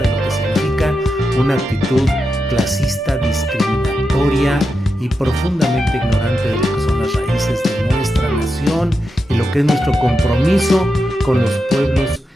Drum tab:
HH |x-x-x-x-x-x-----|x-x-x-x-x-x-x-x-|x-x-x-x-x-x-x-x-|x-x-x-x-x-x-x-x-|
TB |----x-----------|----x-------x---|----x-------x---|----x-------x---|
SD |----o----o--o-oo|----o----o--o---|----o----o--o---|----o--o----o---|
BD |o-----o-o-------|o-----o-o-----o-|o-----o-o-----o-|o-----o-o-----o-|

HH |x-x-x-x-x-x-x-x-|x-x-x-x-x-x-x-x-|
TB |----x-------x---|----x-------x---|
SD |----o--o----o---|----o--o----o---|
BD |o-----o-o-----o-|o-----o-o-----o-|